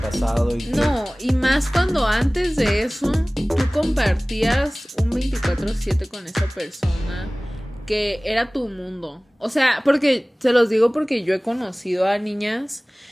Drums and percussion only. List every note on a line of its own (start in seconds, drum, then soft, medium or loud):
0.03 clap soft
0.03 closed hi-hat medium
0.03 cabasa soft
0.14 open hi-hat loud
0.27 closed hi-hat soft
0.27 cabasa medium
0.37 kick loud
0.37 closed hi-hat medium
0.37 cabasa medium
0.50 closed hi-hat medium
0.50 cabasa soft
0.60 open hi-hat loud
0.74 cabasa medium
0.82 kick loud
0.82 clap loud
0.82 closed hi-hat medium
0.82 cabasa medium
0.96 closed hi-hat medium
0.96 cabasa soft
1.06 open hi-hat loud
1.19 closed hi-hat soft
1.19 cabasa medium
1.29 kick loud
1.29 closed hi-hat medium
1.29 cabasa medium
1.42 closed hi-hat medium
1.42 cabasa soft
1.52 open hi-hat loud
1.65 clap soft
1.65 closed hi-hat soft
1.65 cabasa medium
1.75 kick loud
1.75 clap loud
1.75 closed hi-hat medium
1.75 cabasa medium
1.89 closed hi-hat medium
1.89 cabasa soft
1.98 open hi-hat loud
2.12 open hi-hat medium
2.12 cabasa medium
2.21 kick loud
2.21 closed hi-hat medium
2.21 cabasa medium
2.35 closed hi-hat medium
2.35 cabasa soft
2.44 open hi-hat loud
2.58 cabasa medium
2.67 kick loud
2.67 clap loud
2.67 closed hi-hat medium
2.67 cabasa medium
2.81 closed hi-hat medium
2.81 cabasa soft
2.91 open hi-hat loud
3.04 closed hi-hat soft
3.04 cabasa medium
3.14 kick loud
3.14 closed hi-hat medium
3.14 cabasa medium
3.27 closed hi-hat medium
3.27 cabasa soft
3.37 open hi-hat loud
3.51 cabasa medium
3.59 kick loud
3.59 clap loud
3.59 closed hi-hat medium
3.59 cabasa medium
3.73 clap soft
3.73 closed hi-hat soft
3.73 cabasa soft
3.83 open hi-hat loud
3.96 closed hi-hat soft
3.96 cabasa medium
4.06 kick loud
4.06 closed hi-hat medium
4.06 cabasa medium
4.19 closed hi-hat soft
4.19 cabasa soft
4.29 open hi-hat loud
4.43 cabasa medium
4.52 kick loud
4.52 clap loud
4.52 closed hi-hat medium
4.52 cabasa medium
4.66 closed hi-hat soft
4.66 cabasa soft
4.75 open hi-hat loud
4.89 closed hi-hat soft
4.89 cabasa medium
4.98 kick loud
4.98 closed hi-hat medium
4.98 cabasa medium
5.12 closed hi-hat soft
5.12 cabasa soft
5.21 open hi-hat loud
5.34 clap soft
5.34 closed hi-hat soft
5.34 cabasa medium
5.44 kick loud
5.44 clap loud
5.44 closed hi-hat medium
5.44 cabasa medium
5.58 closed hi-hat soft
5.58 cabasa soft
5.67 open hi-hat loud
5.81 open hi-hat medium
5.81 cabasa medium
5.91 kick loud
5.91 closed hi-hat medium
5.91 cabasa medium
6.04 closed hi-hat soft
6.04 cabasa soft
6.14 open hi-hat loud
6.28 cabasa medium
6.36 kick loud
6.36 clap loud
6.36 closed hi-hat medium
6.36 cabasa medium
6.50 closed hi-hat soft
6.50 cabasa soft
6.60 open hi-hat loud
6.73 closed hi-hat soft
6.73 cabasa medium
6.83 kick loud
6.83 crash medium